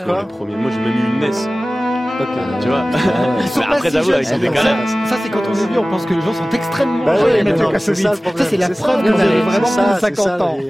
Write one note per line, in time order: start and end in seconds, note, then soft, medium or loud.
0.11 9.92 A2 soft
0.11 9.92 E3 soft
0.53 1.25 A3 medium
0.71 1.40 A3 soft
1.23 1.39 G3 medium
1.37 1.57 G3 soft
1.37 1.65 A3 medium
1.55 1.81 A3 soft
1.63 2.09 B3 medium
1.80 2.26 B3 soft
2.08 2.36 C4 medium
2.25 2.56 C4 medium
2.36 2.48 C4 medium
2.48 3.81 B3 medium
2.54 4.00 B3 medium
4.57 5.34 A3 medium
4.73 6.01 A3 medium
5.33 5.66 G3 medium
5.64 5.81 F3 medium
5.82 7.72 E3 medium
6.00 7.94 E3 soft
8.90 9.60 A3 medium
8.97 9.08 B3 soft
9.06 9.76 A3 soft
9.59 9.92 B3 medium
9.74 9.92 B3 soft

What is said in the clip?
Moi, j'ai même eu une NES. Ok, ah tu vois. Ah ouais. Après, j'avoue, avec son décalage. Ça, c'est quand on est vieux, on pense que les gens sont extrêmement bah jeunes, Mathieu Kassovitz. Ça, c'est la preuve que vous avez vraiment plus de 50 ans.